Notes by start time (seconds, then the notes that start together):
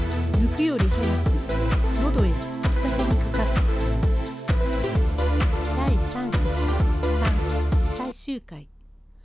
Already playing: B2 A3 E4
0.00 E2 B3 E4 A4
0.11 open hi-hat, shaker
0.23 shaker
0.34 E2 B3 E4 A4, kick, ride, shaker
0.46 shaker
0.57 open hi-hat, shaker
0.69 shaker
0.80 kick, clap, ride, shaker
0.91 E2 B3 E4 B4, shaker
1.03 E2 B3 E4 G4, open hi-hat, shaker
1.15 shaker
1.26 A1 C3 A3 C4 E4 A4, kick, ride, shaker
1.38 shaker
1.49 A1 C4 E4 B4, open hi-hat, shaker
1.61 shaker
1.72 kick, clap, ride, shaker
1.84 A1 C4 E4 A4, shaker
1.95 open hi-hat, shaker
2.07 shaker
2.18 A1 C4 E4 A4, kick, ride, shaker
2.30 shaker
2.41 open hi-hat, shaker
2.53 shaker
2.64 A1 C4 E4 B4, kick, clap, ride, shaker
2.76 A1 C4 E4 B4, shaker
2.88 open hi-hat, shaker
2.99 A1 C4 E4 G4, shaker
3.11 A1 C4 E4 A4, kick, ride, shaker
3.23 shaker
3.34 A1 C4 E4 B4, open hi-hat, shaker
3.46 shaker
3.57 kick, clap, ride, shaker
3.68 A1 C4 E4 A4, shaker
3.80 open hi-hat, shaker
3.92 shaker
4.03 A1 C4 E4 A4, kick, ride, shaker
4.15 shaker
4.26 open hi-hat, shaker
4.38 shaker
4.49 A1 C4 E4 B4, kick, clap, ride, shaker
4.61 A1 C4 E4 B4, shaker
4.72 open hi-hat, shaker
4.84 A2 C4 E4 G4, shaker
4.95 D2 D3 A3 D4 F4 A4, kick, ride, shaker
5.07 shaker
5.18 D2 D4 F4 B4, open hi-hat, shaker
5.30 shaker
5.41 kick, clap, ride, shaker
5.53 D2 D4 F4 A4, shaker
5.64 open hi-hat, shaker
5.76 shaker
5.87 D2 D4 F4 A4, kick, ride, shaker
6.00 shaker
6.11 open hi-hat, shaker
6.23 shaker
6.34 D2 D4 F4 B4, kick, clap, ride, shaker
6.45 D2 D4 F4 B4, shaker
6.57 open hi-hat, shaker
6.68 D2 D4 F4 G4, shaker
6.80 D2 D4 F4 A4, kick, ride, shaker
6.92 shaker
7.03 D2 D4 F4 B4, open hi-hat, shaker
7.15 shaker
7.26 kick, clap, ride, shaker
7.38 D2 D4 F4 A4, shaker
7.49 open hi-hat, shaker
7.61 shaker
7.72 D2 D4 F4 A4, kick, ride, shaker
7.84 shaker
7.95 open hi-hat, shaker
8.07 shaker